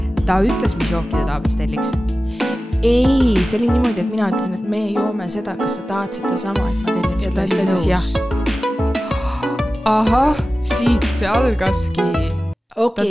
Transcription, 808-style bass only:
0.17 F#1
0.65 G#1
1.13 F#1
1.45 A1
1.93 B1
2.72 A1
3.20 A1
3.68 C#2
6.56 A1
7.04 B1
7.83 A1
8.31 A1
8.79 C#2
9.11 B1
9.59 B1
10.07 F#1
10.39 B1
10.86 C#2
11.34 B1
11.66 E2
12.14 F#2

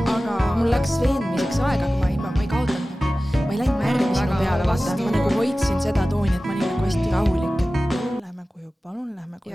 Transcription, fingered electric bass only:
0.39 E1
0.72 F#1
1.54 G#1
1.70 A#1
1.87 B1
2.03 C#2
2.52 C#2
3.01 C#2
3.34 C#3
3.66 muted fingered electric bass stroke
3.83 C#3
4.15 C#2
4.32 F#1
4.48 F1
4.65 F#1
5.14 G#1
5.63 E1
5.95 F#1
6.77 G#1
6.94 A#1
7.10 B1
7.26 C#2
7.75 C#2

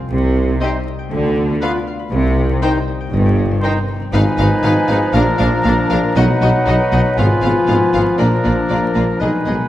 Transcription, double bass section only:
0.11 C2
1.12 D2
2.11 C2
3.13 G1
4.13 G#1
4.39 G#1
4.63 G#1
4.89 G#1
5.14 A#1
5.41 A#1
5.65 A#1
5.91 A#1
6.16 B1
6.42 B1
6.67 B1
6.92 B1
7.17 G#1
7.43 G#1
7.69 G#1
7.94 G#1
8.20 A#1
8.46 A#1
8.71 A#1
8.96 A#1
9.21 B1
9.46 B1

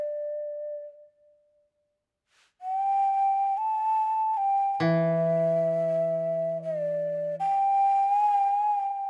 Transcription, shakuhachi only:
Already playing: D5
2.61 F#5
2.76 G5
3.57 A5
4.34 G5 A5
4.75 G5
4.83 E5
6.63 D#5
6.80 D5
7.39 G5
8.14 G#5
8.34 G5
8.56 G#5
8.76 G5

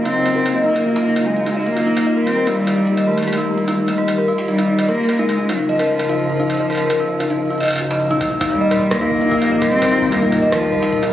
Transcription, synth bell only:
Already playing: D#4 A#4 D#5
0.05 D#4
0.25 D#5
0.36 A#4
0.56 D#5
0.66 D#4
0.86 D#4
0.96 D#4
1.16 D#4
1.26 F#4
1.36 D#4
1.46 D#4
1.56 D#5
1.77 D#4
1.87 D#4
2.07 D#5
2.17 A#4
2.37 A#4
2.47 D#4
2.67 D#4
2.77 D#4
2.97 D#5
3.07 A#4
3.27 A#4
3.38 D#4
3.58 D#4
3.68 D#4
3.88 D#5
3.98 A#4
4.18 A#4
4.28 D#4
4.48 D#4
4.58 D#4
4.79 D#5
4.89 A#4
5.09 A#4
5.19 D#4
5.39 D#4
5.49 D#4
5.69 D#5
5.79 A#4
5.99 A#4
6.09 D#4
6.30 D#4
6.40 D#4
6.60 D#5
6.70 A#4
6.90 A#4
7.00 D#4
7.20 D#4
7.30 D#4
7.50 D#4
7.60 D#5
7.81 F#4
7.91 D#5
8.11 D#4
8.31 D#4
8.41 D#4
8.61 D#5
8.71 A#4
8.91 A#4
9.01 D#4
9.21 D#4
9.31 D#4
9.52 D#5
9.62 A#4
9.82 A#4
9.92 D#4
10.12 D#4
10.22 D#4
10.42 D#5
10.52 A#4
10.72 A#4
10.82 D#4
11.03 D#4

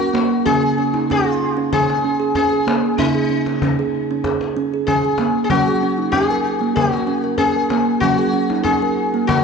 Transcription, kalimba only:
Already playing: F#3
0.00 A#4
0.14 A#3
0.46 C#3 C#4
0.63 G#4
0.78 C#4
0.94 D#4
1.10 C#4
1.25 G#4
1.57 C#4
1.73 G#4
2.04 C#4
2.20 G#4
2.36 C#4
2.52 G#4
2.67 A#3
2.98 C#3 C#4
3.15 G#4
3.30 C#4
3.47 D#4
3.63 C#4
3.79 G#4
4.11 C#4
4.25 G#4
4.57 C#4
4.74 G#4
4.88 C#4
5.05 G#4
5.19 A#3
5.50 F#3 C#4
5.68 G#4
5.83 C#4
5.98 D#4
6.14 C#4
6.31 A#4
6.61 A#3
6.76 A#4
7.07 C#4
7.24 A#4
7.39 C#4
7.56 A#4
7.72 A#3
8.03 F#3 C#4
8.18 G#4
8.34 C#4
8.50 D#4
8.66 C#4
8.82 A#4
9.14 A#3
9.29 A#4

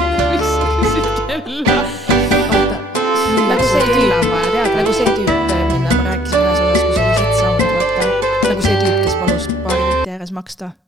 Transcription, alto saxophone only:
0.00 F4
0.40 A4
0.84 A4
1.68 G4
2.11 G4
2.31 G4
2.54 G4
2.96 A4
3.57 C5
3.80 B4
4.23 A4
4.65 G4
4.86 A4
5.06 G4
5.27 E4
6.34 D5
6.97 E5
7.17 D5
7.60 C5
8.01 B4
8.23 C5
8.44 B4
8.65 G4
9.70 C5

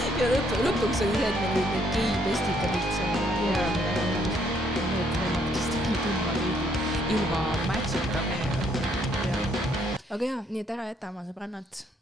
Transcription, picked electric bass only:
Already playing: D#1
0.14 D#1
0.35 D#1
0.55 D#1
0.73 D#1
0.93 C1
1.14 G1
1.33 G1
1.53 G1
1.74 G1
1.94 G1
2.14 G1
2.33 G1
2.54 B1
2.74 G#1
2.93 G#1
3.14 G#1
3.33 G#1
3.55 G#1
3.75 G#1
3.93 G#1
4.14 F1
4.35 D#1
4.54 D#1
4.73 D#1
4.92 D#1
5.14 D#1
5.35 D#1
5.55 D#1
5.74 C1
5.95 D#1
6.14 D#1
6.34 D#1
6.53 D#1
6.74 D#1
6.95 D#1
7.13 D#1
7.32 A#1
7.54 C1
7.64 C1
7.74 G#1
7.84 C1
7.94 C1
8.03 C1
8.14 G#1
8.34 muted picked electric bass stroke
8.44 C1
8.54 C1
8.63 C1
8.84 C1
8.93 C#1
9.04 C1
9.14 C1
9.24 C1
9.33 G#1
9.44 C1
9.55 C1
9.63 C1
9.74 G#1

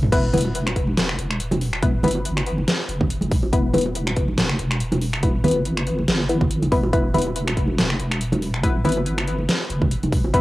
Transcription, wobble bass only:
Already playing: E1
0.12 E1
0.76 E1
1.19 E1
2.04 G1
2.89 F1
3.53 E1
4.17 E1
4.59 E1
5.44 G1
6.08 G1
6.72 E1
6.93 E1
7.57 E1
8.00 E1
8.85 G1
9.70 F1
10.34 E1

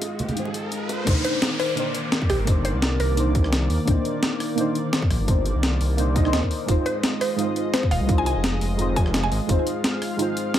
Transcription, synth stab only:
Already playing: G#3 D#4 F4 C5
0.34 G#3 D#4 F4
0.39 C5
1.04 A#3 D4 D#4
1.09 C5
1.75 A#3 D4 D#4
1.80 C5
2.45 A#3 D4 D#4
2.50 C5
3.15 A#3 D4 D#4
3.20 C5
3.85 A#3 D4 D#4
3.90 C5
4.55 A#3 D4 D#4
4.60 C5
5.25 A#3 D4 D#4
5.30 C5
5.97 A#3 D4 D#4 C5
6.14 A#3 D4 D#4 D#5
6.23 A#3 D4 D#4
6.28 C5
6.66 G#3 D#4 F4
6.71 C5
7.36 G#3 D#4 F4
7.41 C5
8.06 G#3 D#4 F4
8.11 C5
8.76 G#3 D#4 F4
8.81 C5
9.47 G#3 D#4 F4
9.52 C5
10.17 G#3 D#4 F4
10.22 C5

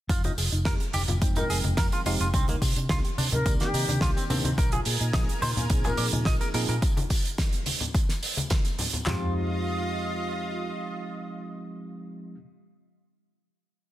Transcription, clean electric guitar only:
0.10 F4
0.25 D#4
0.66 A#4
0.94 G4
1.37 D#4
1.50 G#4
1.78 A#4
1.93 F4
2.06 F4
2.21 F4
2.34 C4
2.49 A#3
2.90 F4
3.18 D4
3.61 A#3
3.74 D#4
4.02 F4
4.17 C4
4.30 C4
4.45 C4
4.58 A#4
4.73 G#4
5.14 D#5
5.42 C5
5.85 G#4
5.98 D5
6.26 D#5
6.41 A#4
6.54 A#4
6.69 A#4
9.07 F4

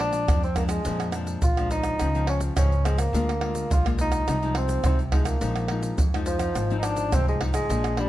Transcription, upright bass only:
Already playing: A#1
0.28 F2
0.86 F2
1.43 A#1
2.00 C#2
2.57 C#2
3.13 D2
3.70 B1
4.28 C2
4.84 C2
5.41 A#1
5.99 F2
6.55 G#1
7.13 C2
7.69 A#1

